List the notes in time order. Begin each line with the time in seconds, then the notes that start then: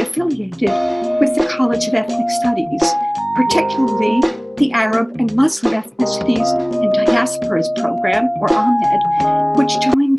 Already playing: A#3 G#4 C5 C#5
0.15 C2, closed hi-hat, muted conga
0.30 C2, closed hi-hat
0.52 closed hi-hat, low conga
0.64 C#2 C#3 C4 F5, kick, crash
0.68 F4 D#5
0.89 snare
1.02 D#5, closed hi-hat, high conga
1.22 high conga
1.37 snare, closed hi-hat, muted conga
1.57 muted conga
1.72 kick, closed hi-hat, high conga, low conga
2.08 F5, closed hi-hat, muted conga, high conga
2.44 muted fingered electric bass stroke, kick, closed hi-hat
2.66 D#2
2.79 G#5, snare, closed hi-hat
3.01 muted conga
3.15 G1 A#5, closed hi-hat
3.36 low conga
3.47 G#3 G4, kick, closed hi-hat, muted conga
3.52 G#1 A#4 C5
3.73 snare
3.87 closed hi-hat, high conga
4.07 high conga
4.22 snare, closed hi-hat
4.57 kick, closed hi-hat, high conga, low conga
4.93 muted fingered electric bass stroke, closed hi-hat, muted conga, high conga
5.14 D#2, muted conga
5.28 kick, closed hi-hat
5.63 snare, closed hi-hat, muted conga
5.85 muted conga
5.99 C2 G#3 G4 A#4 D#5, closed hi-hat
6.21 kick, low conga
6.33 C#2 C#3 C4, kick, closed hi-hat
6.38 F4 D#5 F5
6.56 snare, muted conga
6.71 D#5, closed hi-hat, high conga
6.91 high conga
7.06 snare, clap, closed hi-hat, muted conga
7.42 kick, closed hi-hat, high conga, low conga
7.77 F5, closed hi-hat, muted conga, high conga
7.98 muted conga
8.13 muted fingered electric bass stroke, kick, closed hi-hat
8.35 D#2
8.48 G#5, snare, clap, closed hi-hat, muted conga
8.68 muted conga
8.84 C#2 G#5, closed hi-hat
9.05 low conga
9.17 D#2 D#3 C#4, kick, closed hi-hat, low conga
9.22 G#4 D#5
9.40 muted conga
9.55 closed hi-hat, high conga
9.75 high conga
9.90 clap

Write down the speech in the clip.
affiliated with the College of Ethnic Studies, particularly the Arab and Muslim ethnicities and diasporas program, or AMED, which joined